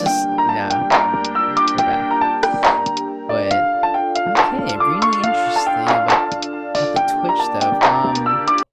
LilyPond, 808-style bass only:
\new Staff \with { instrumentName = "808-style bass" } { \clef bass \time 4/4 \key d \minor \tempo 4 = 139 g,,4.~ g,,16 g,,8 bes,16 d,8. d16 r8 | g,,4 a,,8. g,,8 g,16 g,,8 r4 | d,,8. e,,16 r8. cis,,8 a,16 d,4. | d,,2~ d,,8 d,,4 d,,8 |
g,,4.~ g,,16 g,,8 bes,16 d,8. d16 r8 | }